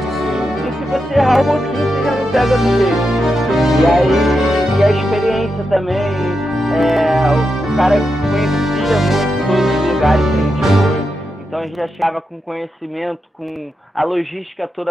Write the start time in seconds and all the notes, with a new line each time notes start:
Already playing: D2 D3 F#3 A3 D4 F#4 A4 D5 F#5
0.55 D#3 G3 G4 A#4 G5
0.70 D#3 D#4 G4 D#5
0.84 D3 F#3 F#4 A4 F#5
0.99 D#3 D#4 G4 D#5
1.14 G1 G2 D3 A#3 D4 G4 D5
1.44 A#3 D4
1.73 G1 G2 G3 A#3 D4 G4 A#4 D5 G5
2.03 A3 A#3 D4 A4 C5 A5
2.31 A#1 A#2 G3 A#3 D4 G4 A#4 D5 G5
2.62 A#3 D4
2.90 A#1 A#2 F3 A#3 D4 F4 A#4 D5 F5
3.19 D#3 A#3 D4 D#4 G4 D#5
3.34 D3 D4 F4 D5
3.48 C2 C3 D#3 G3 C4 D#4 G4 C5 D#5
3.78 G3 C4
4.07 D2 D3 F#3 C4 D4 F#4 C5 D5
4.37 F#3 C4 F#4 A4 F#5
4.68 G1 G2 G3 A#3 G4 A#4 G5
4.98 G3 A#3
5.29 G1 G2 G3 A#3
5.60 G3 A#3
5.89 G1 G2 G3 A#3 D4 G4 D5 A#5
6.19 D3 G3 A#3 D4
6.48 A#1 A#2 G4 G5
6.77 D3 G3 D4 A4 A5
7.06 C2 C3 C4 D#4 G4 G5 C6
7.35 G3 C4 D#4
7.63 D2 D3 D4 F#4 A4 F#5
7.93 D3 A3 C4 D4
8.22 G1 G2 A#3 D4 G4 D5 A#5
8.52 D3 G3 A#3 D4
8.79 G1 G2 G3 B3 F4 F5 B5
9.10 D3 G3 B3 D4 G4 G5
9.39 C2 C4 D#4 G4 D#5 C6
9.70 D#3 G3 C4
9.99 D2 D3 F#3 D4 F#4 A4 D5 D6
10.09 D3
10.17 D3
10.25 D3
10.32 D3 F#3 A3 C4
10.41 D3
10.49 D3
10.61 G1 G2 D3 G3 A#3 D4 G4 A#4 G5 D6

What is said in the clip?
Sim. E se você errar um pouquinho, você já não pega do jeito. Uhum. E aí, e a experiência também, é, o, o, cara conhecia muito todos os lugares que a gente foi, então a gente já chegava com conhecimento, com a logística toda